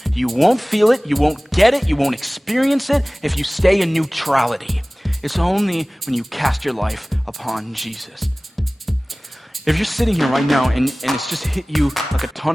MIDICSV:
0, 0, Header, 1, 2, 480
1, 0, Start_track
1, 0, Tempo, 441176
1, 65, Time_signature, 4, 2, 24, 8
1, 13391, End_track
2, 0, Start_track
2, 0, Title_t, "Drums"
2, 59, Note_on_c, 9, 69, 38
2, 64, Note_on_c, 9, 36, 115
2, 168, Note_off_c, 9, 69, 0
2, 173, Note_off_c, 9, 36, 0
2, 310, Note_on_c, 9, 69, 96
2, 419, Note_off_c, 9, 69, 0
2, 451, Note_on_c, 9, 69, 53
2, 551, Note_off_c, 9, 69, 0
2, 551, Note_on_c, 9, 69, 34
2, 660, Note_off_c, 9, 69, 0
2, 783, Note_on_c, 9, 69, 86
2, 892, Note_off_c, 9, 69, 0
2, 939, Note_on_c, 9, 69, 52
2, 1024, Note_off_c, 9, 69, 0
2, 1024, Note_on_c, 9, 69, 38
2, 1133, Note_off_c, 9, 69, 0
2, 1259, Note_on_c, 9, 69, 96
2, 1264, Note_on_c, 9, 36, 103
2, 1368, Note_off_c, 9, 69, 0
2, 1373, Note_off_c, 9, 36, 0
2, 1413, Note_on_c, 9, 69, 52
2, 1503, Note_off_c, 9, 69, 0
2, 1503, Note_on_c, 9, 69, 34
2, 1612, Note_off_c, 9, 69, 0
2, 1657, Note_on_c, 9, 36, 100
2, 1740, Note_on_c, 9, 69, 90
2, 1766, Note_off_c, 9, 36, 0
2, 1849, Note_off_c, 9, 69, 0
2, 1898, Note_on_c, 9, 69, 56
2, 1984, Note_on_c, 9, 36, 110
2, 1990, Note_off_c, 9, 69, 0
2, 1990, Note_on_c, 9, 69, 38
2, 2093, Note_off_c, 9, 36, 0
2, 2099, Note_off_c, 9, 69, 0
2, 2224, Note_on_c, 9, 69, 91
2, 2333, Note_off_c, 9, 69, 0
2, 2370, Note_on_c, 9, 69, 53
2, 2464, Note_off_c, 9, 69, 0
2, 2464, Note_on_c, 9, 69, 36
2, 2573, Note_off_c, 9, 69, 0
2, 2704, Note_on_c, 9, 69, 75
2, 2812, Note_off_c, 9, 69, 0
2, 2862, Note_on_c, 9, 69, 44
2, 2943, Note_off_c, 9, 69, 0
2, 2943, Note_on_c, 9, 69, 40
2, 3052, Note_off_c, 9, 69, 0
2, 3184, Note_on_c, 9, 36, 97
2, 3192, Note_on_c, 9, 69, 92
2, 3293, Note_off_c, 9, 36, 0
2, 3301, Note_off_c, 9, 69, 0
2, 3330, Note_on_c, 9, 69, 51
2, 3422, Note_off_c, 9, 69, 0
2, 3422, Note_on_c, 9, 69, 34
2, 3530, Note_off_c, 9, 69, 0
2, 3578, Note_on_c, 9, 36, 57
2, 3667, Note_on_c, 9, 69, 83
2, 3686, Note_off_c, 9, 36, 0
2, 3776, Note_off_c, 9, 69, 0
2, 3822, Note_on_c, 9, 69, 48
2, 3905, Note_on_c, 9, 36, 108
2, 3915, Note_off_c, 9, 69, 0
2, 3915, Note_on_c, 9, 69, 37
2, 4013, Note_off_c, 9, 36, 0
2, 4024, Note_off_c, 9, 69, 0
2, 4145, Note_on_c, 9, 69, 82
2, 4254, Note_off_c, 9, 69, 0
2, 4296, Note_on_c, 9, 69, 45
2, 4380, Note_off_c, 9, 69, 0
2, 4380, Note_on_c, 9, 69, 31
2, 4489, Note_off_c, 9, 69, 0
2, 4627, Note_on_c, 9, 69, 89
2, 4735, Note_off_c, 9, 69, 0
2, 4772, Note_on_c, 9, 69, 45
2, 4866, Note_off_c, 9, 69, 0
2, 4866, Note_on_c, 9, 69, 38
2, 4974, Note_off_c, 9, 69, 0
2, 5103, Note_on_c, 9, 69, 81
2, 5105, Note_on_c, 9, 36, 100
2, 5211, Note_off_c, 9, 69, 0
2, 5214, Note_off_c, 9, 36, 0
2, 5261, Note_on_c, 9, 69, 43
2, 5338, Note_off_c, 9, 69, 0
2, 5338, Note_on_c, 9, 69, 32
2, 5447, Note_off_c, 9, 69, 0
2, 5498, Note_on_c, 9, 36, 93
2, 5582, Note_on_c, 9, 69, 81
2, 5607, Note_off_c, 9, 36, 0
2, 5691, Note_off_c, 9, 69, 0
2, 5741, Note_on_c, 9, 69, 48
2, 5822, Note_off_c, 9, 69, 0
2, 5822, Note_on_c, 9, 69, 35
2, 5825, Note_on_c, 9, 36, 105
2, 5931, Note_off_c, 9, 69, 0
2, 5933, Note_off_c, 9, 36, 0
2, 6071, Note_on_c, 9, 69, 79
2, 6180, Note_off_c, 9, 69, 0
2, 6225, Note_on_c, 9, 69, 43
2, 6306, Note_off_c, 9, 69, 0
2, 6306, Note_on_c, 9, 69, 33
2, 6415, Note_off_c, 9, 69, 0
2, 6548, Note_on_c, 9, 69, 84
2, 6657, Note_off_c, 9, 69, 0
2, 6701, Note_on_c, 9, 69, 47
2, 6791, Note_off_c, 9, 69, 0
2, 6791, Note_on_c, 9, 69, 32
2, 6900, Note_off_c, 9, 69, 0
2, 7021, Note_on_c, 9, 69, 85
2, 7025, Note_on_c, 9, 36, 93
2, 7130, Note_off_c, 9, 69, 0
2, 7134, Note_off_c, 9, 36, 0
2, 7173, Note_on_c, 9, 69, 46
2, 7266, Note_off_c, 9, 69, 0
2, 7266, Note_on_c, 9, 69, 34
2, 7375, Note_off_c, 9, 69, 0
2, 7418, Note_on_c, 9, 36, 55
2, 7505, Note_on_c, 9, 69, 71
2, 7527, Note_off_c, 9, 36, 0
2, 7614, Note_off_c, 9, 69, 0
2, 7652, Note_on_c, 9, 69, 52
2, 7743, Note_off_c, 9, 69, 0
2, 7743, Note_on_c, 9, 69, 34
2, 7745, Note_on_c, 9, 36, 104
2, 7851, Note_off_c, 9, 69, 0
2, 7854, Note_off_c, 9, 36, 0
2, 7986, Note_on_c, 9, 69, 81
2, 8095, Note_off_c, 9, 69, 0
2, 8137, Note_on_c, 9, 69, 43
2, 8233, Note_off_c, 9, 69, 0
2, 8233, Note_on_c, 9, 69, 34
2, 8342, Note_off_c, 9, 69, 0
2, 8465, Note_on_c, 9, 69, 76
2, 8574, Note_off_c, 9, 69, 0
2, 8627, Note_on_c, 9, 69, 41
2, 8704, Note_off_c, 9, 69, 0
2, 8704, Note_on_c, 9, 69, 34
2, 8813, Note_off_c, 9, 69, 0
2, 8942, Note_on_c, 9, 69, 82
2, 8945, Note_on_c, 9, 36, 94
2, 9051, Note_off_c, 9, 69, 0
2, 9054, Note_off_c, 9, 36, 0
2, 9103, Note_on_c, 9, 69, 47
2, 9183, Note_off_c, 9, 69, 0
2, 9183, Note_on_c, 9, 69, 38
2, 9291, Note_off_c, 9, 69, 0
2, 9338, Note_on_c, 9, 36, 92
2, 9430, Note_on_c, 9, 69, 82
2, 9447, Note_off_c, 9, 36, 0
2, 9539, Note_off_c, 9, 69, 0
2, 9578, Note_on_c, 9, 69, 46
2, 9655, Note_off_c, 9, 69, 0
2, 9655, Note_on_c, 9, 69, 37
2, 9665, Note_on_c, 9, 36, 99
2, 9764, Note_off_c, 9, 69, 0
2, 9774, Note_off_c, 9, 36, 0
2, 9900, Note_on_c, 9, 69, 92
2, 10009, Note_off_c, 9, 69, 0
2, 10054, Note_on_c, 9, 69, 46
2, 10139, Note_off_c, 9, 69, 0
2, 10139, Note_on_c, 9, 69, 34
2, 10248, Note_off_c, 9, 69, 0
2, 10388, Note_on_c, 9, 69, 85
2, 10497, Note_off_c, 9, 69, 0
2, 10538, Note_on_c, 9, 36, 53
2, 10539, Note_on_c, 9, 69, 48
2, 10628, Note_off_c, 9, 69, 0
2, 10628, Note_on_c, 9, 69, 39
2, 10647, Note_off_c, 9, 36, 0
2, 10737, Note_off_c, 9, 69, 0
2, 10864, Note_on_c, 9, 69, 74
2, 10865, Note_on_c, 9, 36, 94
2, 10973, Note_off_c, 9, 69, 0
2, 10974, Note_off_c, 9, 36, 0
2, 11021, Note_on_c, 9, 69, 45
2, 11105, Note_on_c, 9, 38, 64
2, 11129, Note_off_c, 9, 69, 0
2, 11214, Note_off_c, 9, 38, 0
2, 11265, Note_on_c, 9, 38, 75
2, 11374, Note_off_c, 9, 38, 0
2, 11425, Note_on_c, 9, 38, 88
2, 11534, Note_off_c, 9, 38, 0
2, 11576, Note_on_c, 9, 69, 37
2, 11585, Note_on_c, 9, 36, 117
2, 11585, Note_on_c, 9, 42, 65
2, 11685, Note_off_c, 9, 69, 0
2, 11694, Note_off_c, 9, 36, 0
2, 11694, Note_off_c, 9, 42, 0
2, 11825, Note_on_c, 9, 46, 108
2, 11830, Note_on_c, 9, 69, 89
2, 11934, Note_off_c, 9, 46, 0
2, 11939, Note_off_c, 9, 69, 0
2, 11967, Note_on_c, 9, 69, 57
2, 11979, Note_on_c, 9, 42, 62
2, 12063, Note_off_c, 9, 69, 0
2, 12063, Note_on_c, 9, 69, 42
2, 12065, Note_on_c, 9, 39, 120
2, 12087, Note_off_c, 9, 42, 0
2, 12172, Note_off_c, 9, 69, 0
2, 12174, Note_off_c, 9, 39, 0
2, 12220, Note_on_c, 9, 42, 40
2, 12306, Note_on_c, 9, 46, 110
2, 12308, Note_on_c, 9, 69, 97
2, 12329, Note_off_c, 9, 42, 0
2, 12415, Note_off_c, 9, 46, 0
2, 12417, Note_off_c, 9, 69, 0
2, 12450, Note_on_c, 9, 69, 53
2, 12458, Note_on_c, 9, 36, 63
2, 12459, Note_on_c, 9, 42, 63
2, 12546, Note_off_c, 9, 42, 0
2, 12546, Note_off_c, 9, 69, 0
2, 12546, Note_on_c, 9, 42, 67
2, 12546, Note_on_c, 9, 69, 41
2, 12567, Note_off_c, 9, 36, 0
2, 12654, Note_off_c, 9, 69, 0
2, 12655, Note_off_c, 9, 42, 0
2, 12785, Note_on_c, 9, 36, 107
2, 12786, Note_on_c, 9, 26, 72
2, 12786, Note_on_c, 9, 46, 112
2, 12790, Note_on_c, 9, 69, 89
2, 12894, Note_off_c, 9, 36, 0
2, 12895, Note_off_c, 9, 26, 0
2, 12895, Note_off_c, 9, 46, 0
2, 12899, Note_off_c, 9, 69, 0
2, 12941, Note_on_c, 9, 69, 55
2, 13023, Note_off_c, 9, 69, 0
2, 13023, Note_on_c, 9, 69, 37
2, 13025, Note_on_c, 9, 39, 118
2, 13025, Note_on_c, 9, 42, 63
2, 13132, Note_off_c, 9, 69, 0
2, 13134, Note_off_c, 9, 39, 0
2, 13134, Note_off_c, 9, 42, 0
2, 13178, Note_on_c, 9, 36, 111
2, 13178, Note_on_c, 9, 42, 52
2, 13260, Note_on_c, 9, 69, 95
2, 13264, Note_on_c, 9, 26, 56
2, 13264, Note_on_c, 9, 46, 107
2, 13287, Note_off_c, 9, 36, 0
2, 13287, Note_off_c, 9, 42, 0
2, 13368, Note_off_c, 9, 69, 0
2, 13373, Note_off_c, 9, 26, 0
2, 13373, Note_off_c, 9, 46, 0
2, 13391, End_track
0, 0, End_of_file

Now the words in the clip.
You won't feel it. You won't get it. You won't experience it if you stay in neutrality. It's only when you cast your life upon Jesus. If you're sitting here right now and, and it's just hit you like a ton